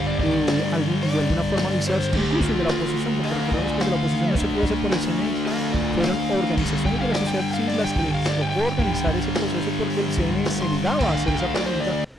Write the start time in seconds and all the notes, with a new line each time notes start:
Already playing: G2 D3 G3
0.07 D5
0.19 D5, kick, open hi-hat
0.47 snare, open hi-hat
0.74 open hi-hat
1.02 D5, open hi-hat
1.30 kick, open hi-hat
1.57 snare, open hi-hat
1.85 C5, open hi-hat
2.00 snare
2.13 D3 A3, kick, crash
2.17 D4 G4
2.41 F4, kick, open hi-hat
2.68 snare, open hi-hat
2.96 open hi-hat
3.23 A4 F5, open hi-hat
3.52 F4 D5, kick, open hi-hat
3.80 F5, snare, open hi-hat
4.07 open hi-hat
4.35 D3 A3 D4, kick, open hi-hat
4.63 kick, open hi-hat
4.91 snare, open hi-hat
5.20 open hi-hat
5.35 snare
5.46 A4 F5, open hi-hat
5.72 F4 D5, kick, open hi-hat
6.01 F5, snare, open hi-hat
6.30 open hi-hat
6.45 snare
6.57 G2 D3 G3, kick, crash
6.85 G5, kick, open hi-hat
7.01 F5
7.12 D5, snare, open hi-hat
7.27 G5
7.40 G5, open hi-hat
7.53 F5
7.68 D5, open hi-hat
7.84 G5
7.96 G5, kick, open hi-hat
8.14 F5
8.25 snare, open hi-hat
8.29 D5
8.41 G5
8.50 G5, open hi-hat
8.67 snare
8.79 G2 D3 G3, kick, open hi-hat
9.07 kick, open hi-hat
9.35 snare, open hi-hat
9.62 open hi-hat
9.90 open hi-hat
10.18 kick, open hi-hat
10.45 snare, open hi-hat
10.62 C6
10.73 open hi-hat
10.88 C6
10.99 D3 G5, kick, crash
11.03 A3 D4
11.11 F5
11.27 G5, kick, open hi-hat
11.40 F5
11.54 D5, snare, open hi-hat
11.66 C5
11.80 D5, open hi-hat